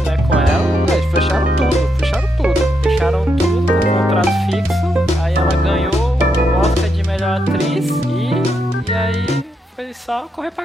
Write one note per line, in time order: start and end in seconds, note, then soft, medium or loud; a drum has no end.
0.04 0.45 C#2 medium
0.04 0.32 E5 loud
0.04 hi-hat pedal medium
0.18 floor tom medium
0.31 0.85 G#3 medium
0.31 0.85 C4 medium
0.31 0.85 D#4 medium
0.31 0.85 F4 medium
0.31 0.85 G4 medium
0.31 0.46 D5 medium
0.31 floor tom medium
0.46 0.87 F2 medium
0.46 0.75 D#5 medium
0.46 kick medium
0.46 crash medium
0.75 0.88 G4 medium
0.87 1.28 D#2 medium
0.87 1.16 C5 medium
0.87 snare medium
0.87 hi-hat pedal medium
0.87 ride medium
1.15 1.69 G#3 medium
1.15 1.69 C4 medium
1.15 1.69 D#4 medium
1.15 1.69 F4 medium
1.15 1.69 G4 medium
1.15 1.30 D#5 loud
1.15 ride soft
1.29 1.70 D2 medium
1.29 ride medium
1.34 1.45 D5 medium
1.46 1.59 D#5 medium
1.57 ride soft
1.62 1.73 D5 medium
1.71 2.13 C2 medium
1.71 2.01 C5 medium
1.71 snare medium
1.71 hi-hat pedal medium
1.71 ride medium
1.99 2.17 D5 loud
1.99 ride soft
2.14 2.55 A#1 medium
2.14 2.42 D#5 loud
2.14 ride medium
2.44 2.57 C#5 medium
2.56 2.97 C#2 medium
2.56 snare medium
2.56 hi-hat pedal medium
2.56 ride medium
2.61 2.85 C5 medium
2.83 2.99 A4 medium
2.83 ride soft
2.97 3.39 D#2 medium
2.97 ride medium
3.02 3.27 A#4 loud
3.27 3.40 C#4 medium
3.40 3.81 F2 medium
3.40 snare medium
3.40 hi-hat pedal medium
3.40 ride medium
3.44 3.69 F4 medium
3.67 4.21 G#3 medium
3.67 4.21 C4 medium
3.67 4.22 D#4 medium
3.67 4.22 G4 medium
3.67 4.22 A#4 medium
3.67 3.83 A#4 medium
3.67 ride soft
3.82 4.23 G#2 medium
3.82 ride medium
3.86 4.13 C5 medium
4.13 4.25 D#5 medium
4.23 4.65 G2 medium
4.23 4.52 G5 loud
4.23 snare medium
4.23 hi-hat pedal medium
4.23 ride medium
4.51 4.66 E5 loud
4.51 ride soft
4.65 5.07 F2 medium
4.65 ride medium
4.70 4.95 F5 loud
4.96 5.04 C5 loud
5.08 5.49 D#2 medium
5.08 snare medium
5.08 hi-hat pedal medium
5.08 ride medium
5.35 5.89 F3 medium
5.35 5.90 C4 medium
5.35 5.90 D4 medium
5.35 5.90 E4 medium
5.35 5.90 A4 medium
5.35 ride soft
5.50 5.76 D2 medium
5.50 ride medium
5.78 5.85 D2 soft
5.92 6.33 C2 loud
5.92 snare medium
5.92 hi-hat pedal medium
5.92 ride medium
6.20 6.73 F3 medium
6.20 6.74 B3 medium
6.20 6.74 D4 medium
6.20 6.74 E4 medium
6.20 6.74 A4 medium
6.20 6.34 D5 loud
6.20 ride soft
6.34 6.75 B1 medium
6.34 7.02 B4 medium
6.34 ride medium
6.62 snare medium
6.76 7.17 E2 loud
6.76 snare medium
6.76 hi-hat pedal medium
6.76 ride medium
7.04 ride soft
7.18 7.58 G2 medium
7.18 7.49 G4 medium
7.18 ride soft
7.46 8.00 E3 medium
7.46 8.00 B3 medium
7.46 8.01 D4 medium
7.46 ride soft
7.51 7.63 F#4 medium
7.60 7.99 D3 medium
7.60 7.75 E4 medium
7.60 snare medium
7.60 hi-hat pedal soft
7.60 ride medium
7.88 8.03 D4 medium
7.88 ride soft
8.02 8.82 B2 medium
8.02 8.32 D4 medium
8.02 ride soft
8.31 8.44 E3 soft
8.31 8.44 B3 medium
8.31 8.44 D4 medium
8.31 8.45 E4 medium
8.45 8.72 F#4 medium
8.45 snare medium
8.45 hi-hat pedal soft
8.45 ride medium
8.72 8.80 G4 medium
8.72 ride soft
8.87 9.26 F#2 medium
8.87 9.43 A#4 medium
8.87 ride medium
9.14 ride soft
9.28 9.43 C#3 medium
9.28 snare medium
9.28 hi-hat pedal medium
9.28 ride medium